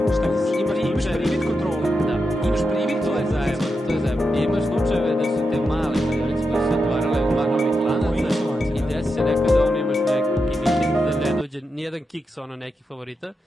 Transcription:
0.00 9.44 C3 medium
0.00 9.44 G#3 medium
0.05 0.17 G#1 medium
0.05 1.80 G#3 medium
0.05 1.81 D#4 medium
0.05 4.44 F4 medium
0.05 1.81 F4 medium
0.05 kick loud
0.05 shaker medium
0.10 1.82 C5 medium
0.24 high conga loud
0.24 shaker soft
0.53 claves medium
0.53 shaker medium
0.66 high conga medium
0.66 shaker medium
0.83 low conga medium
0.83 shaker soft
0.95 1.15 C2 medium
0.95 kick loud
1.12 high conga medium
1.12 shaker medium
1.25 2.06 D#2 medium
1.25 snare medium
1.25 shaker soft
1.42 claves medium
1.42 shaker soft
1.54 high conga medium
1.72 shaker medium
1.82 2.39 G#3 medium
1.82 2.39 D#4 medium
1.82 2.39 F4 medium
1.82 2.40 D#5 medium
1.82 shaker medium
2.00 high conga medium
2.00 shaker soft
2.13 2.33 G#1 medium
2.31 shaker medium
2.40 2.52 G#1 loud
2.40 4.15 G#3 medium
2.40 4.16 D#4 medium
2.40 4.16 F4 medium
2.40 kick loud
2.40 shaker medium
2.45 4.17 C5 medium
2.60 high conga medium
2.60 shaker soft
2.89 claves medium
2.89 shaker medium
3.02 high conga medium
3.02 shaker soft
3.18 low conga medium
3.18 shaker soft
3.31 3.50 C2 medium
3.31 kick loud
3.46 high conga medium
3.46 claves medium
3.46 shaker medium
3.60 snare medium
3.60 shaker soft
3.78 shaker soft
3.89 4.41 D#2 loud
3.89 high conga medium
3.89 claves medium
4.06 kick medium
4.06 shaker medium
4.18 4.74 A#3 medium
4.18 4.75 D#4 medium
4.18 4.75 G#4 medium
4.18 4.75 D5 medium
4.18 shaker medium
4.36 high conga medium
4.36 shaker soft
4.48 4.68 A#1 medium
4.48 9.44 D#4 medium
4.65 shaker medium
4.76 4.88 A#1 medium
4.76 6.50 A#3 medium
4.76 6.51 D#4 medium
4.76 6.52 G#4 medium
4.76 kick loud
4.76 shaker soft
4.80 6.52 C5 medium
4.94 high conga medium
4.94 shaker soft
5.24 claves medium
5.24 shaker medium
5.36 high conga medium
5.36 shaker soft
5.53 low conga medium
5.53 shaker soft
5.66 5.86 D#2 medium
5.66 kick medium
5.83 high conga medium
5.83 shaker medium
5.95 6.77 F1 medium
5.95 snare medium
5.95 shaker soft
6.12 claves medium
6.12 shaker soft
6.25 high conga medium
6.42 shaker medium
6.53 7.10 A#3 medium
6.53 7.10 D#4 medium
6.53 7.10 G#4 medium
6.53 7.11 D5 medium
6.53 shaker soft
6.71 high conga medium
6.71 shaker soft
6.83 7.03 A#1 medium
7.01 shaker medium
7.11 7.23 A#1 medium
7.11 8.86 A#3 medium
7.11 8.87 D#4 medium
7.11 8.87 G#4 medium
7.11 kick loud
7.11 shaker medium
7.16 8.88 C5 medium
7.30 high conga medium
7.30 shaker soft
7.59 claves medium
7.59 shaker medium
7.72 high conga medium
7.72 shaker medium
7.89 low conga medium
7.89 shaker soft
8.01 8.21 D#2 medium
8.01 kick medium
8.18 high conga medium
8.18 claves medium
8.18 shaker medium
8.31 snare medium
8.31 shaker medium
8.48 shaker soft
8.61 8.89 F1 loud
8.61 kick medium
8.61 high conga medium
8.61 claves medium
8.77 kick medium
8.77 shaker medium
8.90 9.09 F1 medium
8.90 shaker soft
9.06 high conga medium
9.06 shaker soft
9.18 9.29 A#1 medium
9.18 9.45 A#3 medium
9.18 9.45 D#4 medium
9.18 9.46 G#4 medium
9.18 9.46 C5 medium
9.35 9.44 F1 medium
9.35 shaker medium
9.46 9.58 G#1 loud
9.46 11.41 C3 medium
9.46 11.21 G#3 medium
9.46 11.41 G#3 medium
9.46 11.21 D#4 medium
9.46 11.41 F4 medium
9.46 11.22 F4 medium
9.46 10.09 C5 loud
9.46 kick loud
9.46 open hi-hat medium
9.46 shaker medium
9.51 11.23 C5 medium
9.66 shaker soft
9.94 open hi-hat soft
9.94 claves medium
9.94 shaker medium
10.07 10.68 D#5 loud
10.07 open hi-hat medium
10.07 shaker medium
10.24 shaker soft
10.37 10.56 C2 medium
10.37 kick medium
10.53 open hi-hat soft
10.53 shaker medium
10.66 11.41 D#2 medium
10.66 10.96 F5 loud
10.66 snare medium
10.66 open hi-hat medium
10.66 shaker medium
10.83 open hi-hat soft
10.83 claves medium
10.83 shaker soft
10.95 11.41 D#5 loud
11.12 open hi-hat soft
11.12 shaker medium
11.24 11.41 G#3 medium
11.24 11.41 D#4 medium
11.24 11.41 F4 medium
11.24 11.41 D#5 medium
11.24 open hi-hat medium
11.24 shaker medium

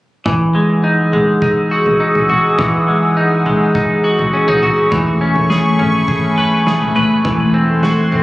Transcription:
0.26 2.58 E3 medium
0.26 4.88 G#4 medium
0.26 4.88 F#5 medium
0.26 4.88 D#6 medium
0.26 4.88 E6 medium
0.26 kick medium
0.26 floor tom medium
0.55 1.13 G#3 soft
0.84 1.41 D#4 soft
1.13 2.88 G#3 soft
1.13 floor tom medium
1.42 1.99 D#4 medium
1.42 kick medium
1.71 2.28 F#4 medium
1.86 floor tom medium
2.00 3.16 D#4 soft
2.15 floor tom medium
2.29 4.03 F#4 medium
2.29 floor tom medium
2.58 4.91 E3 medium
2.58 kick medium
2.58 floor tom medium
2.88 3.46 G#3 soft
3.17 3.74 D#4 soft
3.46 6.96 G#3 soft
3.46 floor tom medium
3.75 4.33 D#4 medium
3.75 kick medium
4.04 4.61 F#4 medium
4.19 floor tom medium
4.34 4.48 C#4 soft
4.48 4.98 D#4 soft
4.48 floor tom medium
4.63 4.98 F#4 medium
4.63 floor tom medium
4.91 5.61 E1 medium
4.91 7.24 E3 medium
4.91 8.23 A3 medium
4.91 8.23 G#5 medium
4.91 7.23 B5 medium
4.91 7.23 C#6 medium
4.91 kick medium
4.91 floor tom medium
5.21 5.78 C#4 soft
5.36 floor tom medium
5.50 6.08 G#4 medium
5.50 snare medium
5.79 6.38 G#1 medium
5.79 7.31 C#4 soft
5.79 floor tom medium
6.08 6.66 G#4 soft
6.08 kick medium
6.38 7.21 E1 medium
6.38 6.95 B4 medium
6.67 7.83 G#4 soft
6.67 snare medium
6.82 floor tom medium
6.96 7.31 B4 medium
6.96 floor tom medium
7.25 7.94 E1 medium
7.25 8.23 E3 medium
7.25 8.23 F#5 medium
7.25 8.23 C6 medium
7.25 kick medium
7.25 floor tom medium
7.54 8.11 C4 soft
7.83 8.23 F#4 soft
7.83 snare medium
8.12 8.23 F#1 medium
8.12 8.23 C4 soft
8.12 floor tom medium

